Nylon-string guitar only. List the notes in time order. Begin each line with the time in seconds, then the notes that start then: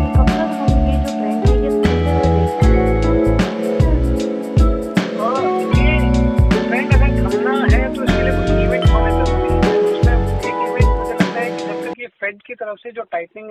1.42 G4
1.48 G#4
2.65 F#4
3.04 E4
3.81 C#4
4.59 E4
5.38 F#4
6.54 A4
6.94 A4
7.32 G#4
7.71 D#4
8.49 D#4
8.88 E4
9.27 F#4
9.66 G#4
10.05 A4
10.44 B4
10.77 A#4
10.82 B4